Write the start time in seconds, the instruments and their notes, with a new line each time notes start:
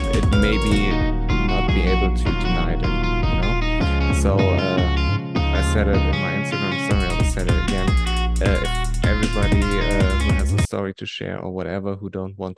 Already playing: grand piano C#3 F#3 A#3 F#4, clean electric guitar C#5, soft synth lead C#5
0.04 808-style bass F#1, closed hi-hat
0.13 808-style bass F#1, finger snap, snare, closed hi-hat
0.23 808-style bass F#1, kick, closed hi-hat
0.32 808-style bass F#1, soft synth lead B4, clean electric guitar F5, kick, closed hi-hat
0.42 closed hi-hat
0.52 808-style bass A#1, soft synth lead A#4, clean electric guitar C#5
0.62 808-style bass F#1, closed hi-hat
0.66 grand piano D#3, closed hi-hat
0.71 808-style bass D#1, grand piano F#3 A#3 F#4, clean electric guitar F#4, closed hi-hat
0.76 closed hi-hat
0.91 clean electric guitar D#4
1.00 808-style bass D#1
1.28 808-style bass D#1, grand piano D#3 F#3 A#3 F#4, clean electric guitar F4
1.49 clean electric guitar F#4
1.67 808-style bass A#1, grand piano D#3 F#3 A#3 F#4, clean electric guitar G#4
1.87 clean electric guitar F#4
2.25 808-style bass D#1, grand piano D#3 F#3 A#3 F#4, clean electric guitar F4
2.45 clean electric guitar F#4
2.83 808-style bass D#1, grand piano D#3 F#3 A#3 F#4, clean electric guitar F4
3.03 clean electric guitar F4
3.23 808-style bass D#1, clean electric guitar D#4
3.33 808-style bass D#1
3.43 clean electric guitar F4
3.62 clean electric guitar D#4
3.80 808-style bass C#2, grand piano C#3 F3 G#3 F4, clean electric guitar F4
4.01 clean electric guitar C#4
4.10 808-style bass C#2
4.29 808-style bass G#2
4.38 808-style bass F2, grand piano C#3 F3 G#3 F4, clean electric guitar D#4
4.58 clean electric guitar F4
4.77 808-style bass C#2, grand piano C#3 F3 G#3 F4, clean electric guitar F#4
4.97 clean electric guitar F4
5.07 808-style bass G#2
5.35 808-style bass C#2, grand piano C#3 F3 G#3 F4, clean electric guitar D#4
5.55 clean electric guitar F4
5.65 808-style bass D#2
5.79 808-style bass C#2
5.93 808-style bass C#2, grand piano C#3 F3 G#3 F4, clean electric guitar D#4
6.13 clean electric guitar C#4
6.52 clean electric guitar F4
6.71 clean electric guitar C#4
6.91 808-style bass D#1, clean electric guitar F#4, kick, closed hi-hat
7.00 closed hi-hat
7.10 clean electric guitar D#4, closed hi-hat
7.20 808-style bass D#1, kick, closed hi-hat
7.30 closed hi-hat
7.39 closed hi-hat
7.49 808-style bass D#1, clean electric guitar F4, kick, closed hi-hat
7.68 clean electric guitar F#4, finger snap, snare, closed hi-hat
7.78 closed hi-hat
7.88 808-style bass A#1, clean electric guitar G#4, kick, closed hi-hat
7.97 closed hi-hat
8.06 clean electric guitar F#4, closed hi-hat
8.17 closed hi-hat
8.36 closed hi-hat
8.46 808-style bass D#1, clean electric guitar F4, kick, closed hi-hat
8.55 closed hi-hat
8.64 clean electric guitar F#4, closed hi-hat
8.75 closed hi-hat
8.84 closed hi-hat
8.94 closed hi-hat
9.04 808-style bass D#1, clean electric guitar F4, kick, closed hi-hat
9.23 clean electric guitar F4, finger snap, snare, closed hi-hat
9.33 closed hi-hat
9.42 808-style bass D#1, clean electric guitar D#4, closed hi-hat
9.52 808-style bass D#1, kick, closed hi-hat
9.62 clean electric guitar F4, closed hi-hat
9.71 closed hi-hat
9.81 clean electric guitar D#4
9.91 closed hi-hat
10.00 808-style bass C#2, clean electric guitar F4, kick, closed hi-hat
10.10 closed hi-hat
10.20 clean electric guitar C#4, closed hi-hat
10.29 808-style bass C#2, kick, closed hi-hat
10.39 closed hi-hat
10.49 808-style bass G#2, closed hi-hat
10.58 808-style bass F2, clean electric guitar D#4, kick, closed hi-hat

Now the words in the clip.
It may be not be able to deny it anymore you know? So uh, i said it in my instagram story. I will say it again. Uh, if everybody uh, who has a story to share or whatever who don't want